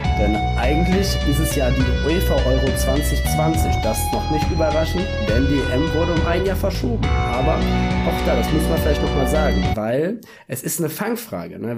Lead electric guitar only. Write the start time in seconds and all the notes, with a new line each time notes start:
0.04 F#5
0.64 F#5
0.92 D5
1.51 C#5
1.80 B4
2.38 D5
2.96 E5
3.26 F#5
3.84 G#5
4.14 G#5
4.72 E5
4.98 C#5
5.28 B4
7.03 F#5
7.62 F#5
8.48 D5
9.35 E5
9.63 F#5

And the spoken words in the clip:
Denn eigentlich ist es ja die UEFA Euro 2020. Das ist noch nicht überraschend, denn die EM wurde um ein Jahr verschoben. Aber auch da, das muss man vielleicht nochmal sagen, weil es ist eine Fangfrage, ne?